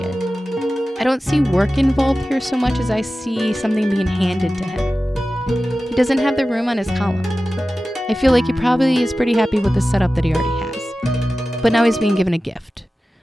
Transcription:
Already playing: upright bass F#2, nylon-string guitar F#3
0.03 mandolin A#4
0.12 mandolin A#4
0.21 mandolin A#4
0.27 mandolin A#4
0.35 mandolin A#4
0.46 mandolin A#4
0.52 mandolin A#4
0.56 nylon-string guitar C#4 A#4 F#5
0.61 mandolin A#4
0.70 mandolin A#4
0.76 mandolin A#4
0.86 mandolin A#4
0.96 mandolin G4
1.26 upright bass C#2, nylon-string guitar C#3, mandolin F#4
1.37 mandolin F#4
1.45 mandolin F#4
1.53 mandolin F#4
1.61 mandolin F#4
1.69 mandolin F#4
1.76 mandolin F#4
1.83 mandolin F#4
1.89 mandolin F#4
1.97 nylon-string guitar C#4 F#4 A#4, mandolin F#4
2.08 mandolin F#4
2.15 mandolin F#4
2.23 mandolin F#4
2.32 mandolin F#4
2.40 mandolin F#4
2.45 mandolin F#4
2.53 mandolin F#4
2.60 mandolin F#4
2.65 upright bass B1, nylon-string guitar B3
2.70 mandolin E4
3.36 mandolin D4, nylon-string guitar F#4 B4 D5
3.47 mandolin D4
3.55 mandolin D4
3.63 mandolin D4
3.71 mandolin D4
3.76 mandolin D4
3.82 mandolin D4
3.90 mandolin D4
3.96 mandolin D4
4.05 upright bass F#2, nylon-string guitar F#3, mandolin F#4
4.15 mandolin F#4
4.23 mandolin F#4
4.33 mandolin F#4
4.40 mandolin F#4
4.49 mandolin F#4
4.55 mandolin F#4
4.63 mandolin F#4
4.68 mandolin F#4
4.76 upright bass F#1, nylon-string guitar F#4 B4 D5, mandolin F#4
5.15 upright bass A#1, mandolin B4
5.46 upright bass B1, nylon-string guitar B3, mandolin A#4
5.56 mandolin A#4
5.64 mandolin A#4
5.70 mandolin A#4
5.79 mandolin A#4
5.86 mandolin A#4
5.92 mandolin A#4
5.99 mandolin A#4
6.06 mandolin A#4
6.16 mandolin G#4, nylon-string guitar B4 C#5 D#5
6.86 upright bass F#2, nylon-string guitar F#3, mandolin F#4
7.24 mandolin G#4
7.30 mandolin G#4
7.37 mandolin G#4
7.46 mandolin G#4
7.51 mandolin G#4
7.57 mandolin G#4, nylon-string guitar B4 C#5 D#5
7.69 mandolin G#4
7.77 mandolin G#4
7.85 mandolin G#4
7.95 mandolin F#4
8.26 upright bass E2, nylon-string guitar E3, mandolin E4
8.95 nylon-string guitar E4 G#4 B4, mandolin G#4
9.34 mandolin A#4
9.56 mandolin C#5
9.64 upright bass B1, nylon-string guitar B2, mandolin B4
10.34 nylon-string guitar E4 G#4 B4, mandolin B4
10.73 mandolin C#5
11.03 upright bass B1, nylon-string guitar B2, mandolin D#5
11.14 mandolin D#5
11.22 mandolin D#5
11.30 mandolin D#5
11.38 mandolin D#5
11.46 mandolin D#5
11.53 mandolin D#5
11.58 mandolin D#5
11.66 mandolin D#5
11.70 nylon-string guitar B3 D#4 F#4, mandolin D#5
11.77 mandolin D#5
11.85 mandolin D#5
11.93 mandolin D#5
12.01 mandolin D#5
12.09 mandolin D#5
12.16 mandolin D#5

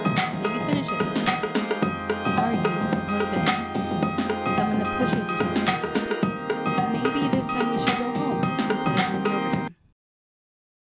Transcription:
Already playing: pipe organ E3 A#3 D#4 G#4 C5
0.05 log drum bass C2, mid tom, high agogo, shaker
0.17 kick, clap, low woodblock, shaker
0.33 log drum bass C2, shaker
0.44 cross-stick, high agogo, shaker
0.61 log drum bass A#1, shaker
0.72 kick, shaker
0.88 high agogo, shaker
1.00 log drum bass C2, cross-stick, shaker
1.16 snare, shaker
1.27 kick, clap, high agogo, low woodblock, shaker
1.43 cross-stick, shaker
1.55 pipe organ F3 G#3 G4, cross-stick, snare, open hi-hat, shaker
1.71 cross-stick, shaker
1.82 log drum bass F2, kick, high agogo, shaker
1.98 shaker
2.10 cross-stick, shaker
2.25 log drum bass F2, high agogo, shaker
2.37 kick, low woodblock, shaker
2.53 log drum bass D#2, shaker
2.65 cross-stick, high agogo, shaker
2.81 log drum bass D#2, shaker
2.92 log drum bass F2, kick, shaker
3.09 high agogo, shaker
3.20 cross-stick, shaker
3.36 log drum bass D#2, shaker
3.47 log drum bass F2, kick, clap, high agogo, low woodblock, shaker
3.63 shaker
3.75 log drum bass F2, open hi-hat, shaker
3.91 log drum bass D#2, shaker
4.03 log drum bass F2, kick, high agogo, shaker
4.18 snare, shaker
4.30 cross-stick, shaker
4.46 log drum bass F2, high agogo, shaker
4.57 kick, low woodblock, shaker
4.74 log drum bass F2, shaker
4.85 high agogo, shaker
5.01 log drum bass D#2, shaker
5.12 kick, shaker
5.29 high agogo, shaker
5.40 log drum bass F2, cross-stick, shaker
5.56 snare, shaker
5.68 pipe organ B3 A#4, kick, clap, high agogo, low woodblock, shaker
5.83 cross-stick, shaker
5.95 cross-stick, snare, open hi-hat, shaker
6.11 cross-stick, shaker
6.23 log drum bass C2, pipe organ D#3 A#3 C4, kick, high agogo, shaker
6.39 shaker
6.50 cross-stick, shaker
6.66 log drum bass C2, high agogo, shaker
6.78 kick, low woodblock, shaker
6.94 log drum bass A#1, shaker
7.05 cross-stick, high agogo, shaker
7.21 log drum bass A#1, shaker
7.32 log drum bass C2, kick, shaker
7.49 high agogo, shaker
7.60 cross-stick, shaker
7.76 log drum bass A#1, shaker
7.88 log drum bass C2, kick, clap, high agogo, low woodblock, shaker
8.04 shaker
8.15 log drum bass C2, open hi-hat, shaker
8.31 log drum bass A#1, shaker
8.43 log drum bass C2, pipe organ C5, kick, high agogo, shaker
8.59 snare, shaker
8.70 cross-stick, shaker
8.86 log drum bass C2, mid tom, high agogo, shaker
8.98 kick, clap, low woodblock, shaker
9.14 log drum bass C2, shaker
9.25 cross-stick, high agogo, shaker
9.42 log drum bass A#1, shaker
9.53 kick, shaker

